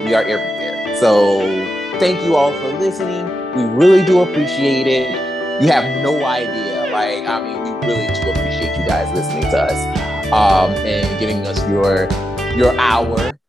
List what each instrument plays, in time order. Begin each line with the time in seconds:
Already playing: grand piano D3 A3 D4 E4 D5
0.05 grand piano A3 D4 E4 A4, lead electric guitar E5
0.32 grand piano A3 D4 E4 D5
0.58 grand piano A3 D4 E4 D5
0.85 grand piano A3 D4 E4 D5, lead electric guitar D5
1.12 grand piano A3 D4 E4 A4
1.39 grand piano A3 D4 E4 D5, lead electric guitar B4
1.66 grand piano A3 D4 E4 D5
1.93 grand piano G2 A3 D4 G4 D5, lead electric guitar A4
2.19 grand piano A3 D4 G4 D5
2.45 grand piano A3 D4 G4 C5
2.72 grand piano A3 D4 G4 D5
3.00 grand piano A3 D4 G4 E5
3.27 grand piano A3 D4 G4 D5
3.53 grand piano A3 D4 G4 D5
3.80 grand piano A3 D4 G4 D5, lead electric guitar G4
4.07 grand piano E3 B3 E4 G4 D5, lead electric guitar A4
4.33 grand piano B3 E4 G4 D5, lead electric guitar E5
4.61 grand piano B3 E4 G4 A4
4.87 grand piano B3 E4 G4 D5
5.13 grand piano B3 E4 G4 D5, lead electric guitar D5
5.40 grand piano B3 E4 G4 D5
5.67 grand piano B3 E4 G4 D5, lead electric guitar E5
5.94 grand piano E3 C4 E4 G4 D5
6.22 lead electric guitar D5
6.47 grand piano C4 E4 G4 D5
6.74 grand piano C4 E4 G4 D5
7.00 grand piano C4 E4 G4 D5
7.27 grand piano C4 E4 G4 D5
7.54 grand piano C4 E4 G4 A4
7.82 grand piano C4 E4 G4 D5, lead electric guitar E5, high tom
7.95 mid tom
8.08 grand piano C4 E4 G4 D5, mid tom
8.22 floor tom
8.35 fingered electric bass D2, grand piano D3 A3 D4 E4 D5, lead electric guitar E5, kick, closed hi-hat
8.61 grand piano A3 D4 E4 D5, closed hi-hat, floor tom
8.76 fingered electric bass D2
8.89 fingered electric bass D2, grand piano A3 D4 E4 C5, lead electric guitar G5, kick, snare, closed hi-hat
9.15 fingered electric bass D3, grand piano A3 D4 E4 D5, closed hi-hat
9.29 snare, closed hi-hat
9.42 fingered electric bass D2, grand piano A3 D4 E4 E5, lead electric guitar F#5, kick, closed hi-hat
9.69 fingered electric bass D2, grand piano A3 D4 E4 F#4, closed hi-hat
9.96 fingered electric bass D2, grand piano A3 D4 E4 D5, lead electric guitar E5, kick, snare, closed hi-hat
10.23 fingered electric bass D2, grand piano A3 D4 E4 D5, lead electric guitar D5, closed hi-hat
10.36 floor tom
10.50 fingered electric bass G1, grand piano G2 A3 D4 G4 D5, kick, closed hi-hat
10.76 grand piano A3 D4 G4 D5, closed hi-hat, floor tom
10.90 fingered electric bass G1
11.03 fingered electric bass G1, grand piano A3 D4 G4 D5, kick, snare, closed hi-hat
11.29 fingered electric bass G2, grand piano A3 D4 G4 D5, closed hi-hat
11.44 snare
11.56 fingered electric bass G1, grand piano A3 D4 G4 E5, kick, closed hi-hat
11.83 fingered electric bass G1, grand piano A3 D4 G4 D5, closed hi-hat
11.97 closed hi-hat
12.09 fingered electric bass G1, grand piano A3 D4 G4 B4, kick, snare, closed hi-hat
12.36 fingered electric bass G1, grand piano A3 D4 G4 D5, lead electric guitar G4, closed hi-hat
12.51 floor tom
12.63 fingered electric bass E1, grand piano E3 B3 E4 G4 D5, kick, closed hi-hat
12.90 grand piano B3 E4 G4 D5, closed hi-hat, floor tom
13.03 fingered electric bass E1
13.17 fingered electric bass E1, grand piano B3 E4 G4 A4, lead electric guitar A4, kick, snare, closed hi-hat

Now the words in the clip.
We are everywhere. So thank you all for listening. We really do appreciate it. You have no idea. Like, I mean, we really do appreciate you guys listening to us um, and giving us your your hour